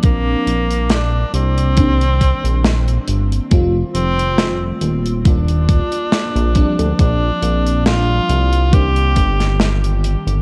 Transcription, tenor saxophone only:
X:1
M:4/4
L:1/8
Q:"Swing 16ths" 1/4=69
K:Bb
V:1 name="Tenor saxophone"
B,2 D C4 z | z C2 z D4 | D2 F2 G3 z |]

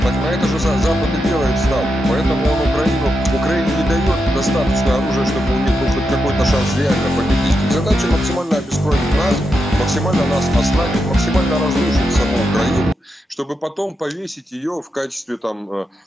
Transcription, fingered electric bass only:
X:1
M:4/4
L:1/8
Q:1/4=148
K:Gdor
V:1 name="Fingered electric bass" clef=bass
C,,2 C,, C,, G,,, B,,, C,, C,, | C,, C,, C,, C, C,, C,, C,, C,, | C,,2 C,, C,, G,,, B,,, C,, C,, | C,, C,, C,, C, C,, C,, C,, C,, |
G,,, G,,, F,,,2 C,, G,,, G,,, B,,, | C,, z2 G,,, F,,, ^C,, G,,, G,,, | G,,, G,,, F,,,2 C,, G,,, G,,, B,,, | C,,2 ^C,, F,,, C,, G,,, F,,,2 |]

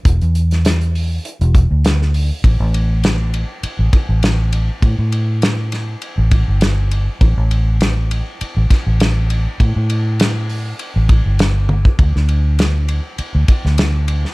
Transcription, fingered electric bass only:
X:1
M:4/4
L:1/16
Q:"Swing 16ths" 1/4=100
K:Glyd
V:1 name="Fingered electric bass" clef=bass
E,,, E,,8 E,,,2 D,,4- D,, | A,,, A,,,6- A,,, z A,,, z A,,,4- A,,, | A,, A,,8 A,,,2 G,,,4- G,,, | A,,, A,,,6- A,,, z A,,, z A,,,4- A,,, |
A,, A,,8 A,,,2 G,,,4- G,,, | D,, D,,6- D,, z D,, z D,,4- D,, |]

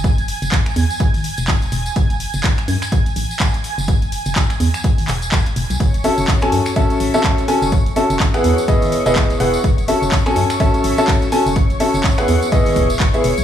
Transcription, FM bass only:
X:1
M:4/4
L:1/16
Q:"Swing 16ths" 1/4=125
K:F#dor
V:1 name="FM bass" clef=bass
F,,,2 z F,,, z2 E,, z2 G,,, z E,,,2 z E,,, z | F,,,2 z F,,, z2 F,, z3 A,,, z4 F,,,- | F,,,2 z F,,, z2 E,, z2 G,,, E,,,3 z E,,, B,,, | F,,,2 z F,,, z2 F,, z3 A,,, z4 F,,,- |
F,,,2 z F,,, z2 E,, z2 G,,, z E,,,2 z E,,, z | F,,,2 z F,,, z2 F,, z3 A,,, z4 F,,,- | F,,,2 z F,,, z2 E,, z2 G,,, E,,,3 z E,,, B,,, |]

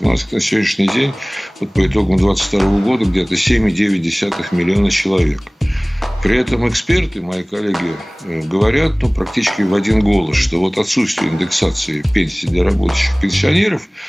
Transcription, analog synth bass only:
X:1
M:4/4
L:1/16
Q:"Swing 16ths" 1/4=70
K:Ebmix
V:1 name="Analog synth bass" clef=bass
D,, z6 z D,,2 A,,, A,,, A,,, z3 | E,,, z8 z E,,,3 z B,,, z | A,,, z6 z A,,,2 E,,, z3 A,,, z | C,, z8 z C,,3 z G,,, z |]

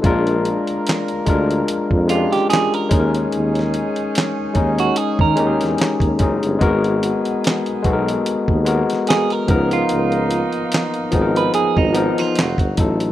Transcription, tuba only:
X:1
M:4/4
L:1/16
Q:"Swing 16ths" 1/4=73
K:G#m
V:1 name="Tuba" clef=bass
A,,,3 =D,, z D,, D,,2 ^E,, E,,2 z3 ^D,,2 | D,,3 D,, z D,, D,,2 z D, D,, E,, z D,, F,,, =G,,, | G,,,3 B,,, z B,,, B,,,2 D,, D,,2 z3 C,,2 | C,,3 G,,, z G,,, G,,,2 G,,, G,,,2 z =F,,, =G,,, =A,,,2 |]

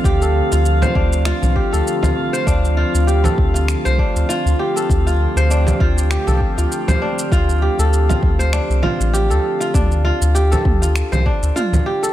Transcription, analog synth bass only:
X:1
M:4/4
L:1/16
Q:"Swing 16ths" 1/4=99
K:Dm
V:1 name="Analog synth bass" clef=bass
D,,2 z D,,2 z D,,2 z C,, z D,, z D,, z2 | D,,2 z D,,2 z D,,2 z C,, z D,, z D,, z2 | D,,2 z D,,2 z D,,2 z C,, z D,, z D,, z2 | D,,2 z D,,2 z D,,2 z C,, z A,,,2 D,, z2 |
D,,2 z D,,2 z D,,2 z C,, z D,, z D,, z2 |]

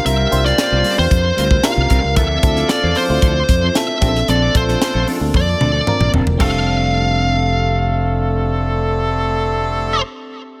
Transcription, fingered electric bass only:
X:1
M:4/4
L:1/16
Q:1/4=113
K:F
V:1 name="Fingered electric bass" clef=bass
C,,2 C,,2 z C,, z E,, F,,2 D,,2 z C,, C,, _D,, | D,,2 D,,2 z E,, z D,, D,,2 F,,2 z2 B,,,2 | B,,,2 B,,,2 z B,,, z D,, F,,2 D,,2 z B,,, _E,,, =E,,, | F,,,16- |
F,,,16 |]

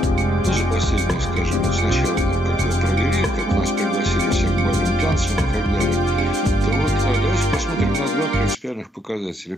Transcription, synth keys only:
X:1
M:4/4
L:1/16
Q:"Swing 16ths" 1/4=112
K:Fdor
V:1 name="Synth keys"
[A,CDFG]8- [A,CDFG]3 [A,CDFG]3 [A,CDFG]2 | [A,CDFG]8- [A,CDFG]2 [A,CDFG]6 | [A,CDFG]8- [A,CDFG]3 [A,CDFG]3 [A,CDFG]2 | [G,B,DFG]8- [G,B,DFG]2 [G,B,DFG]6 |]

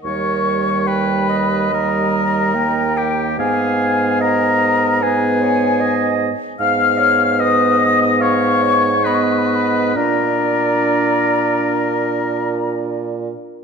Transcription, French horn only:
X:1
M:4/4
L:1/8
Q:1/4=72
K:Abdor
V:1 name="French horn"
=G,4 G,2 B,2 | C4 C3 z | C6 C2 | =D6- D z |]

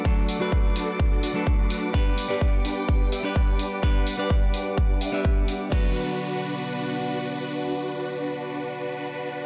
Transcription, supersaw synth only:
X:1
M:4/4
L:1/16
Q:1/4=127
K:Bm
V:1 name="Supersaw synth"
[DFA]2 z [DFA]2 z [DFA]3 [DFA] [DFd] [DFB]2 [DFB]3 | [DGB]2 z [DGB]2 z [DGB]3 [DGB] [DGe] [DGd]2 [DGd]3 | [DGB]2 z [DGB]2 z [DGB]3 [DGB] [DGe] [DGd]2 [DGd]3 | [DFB]16- |
[DFB]16 |]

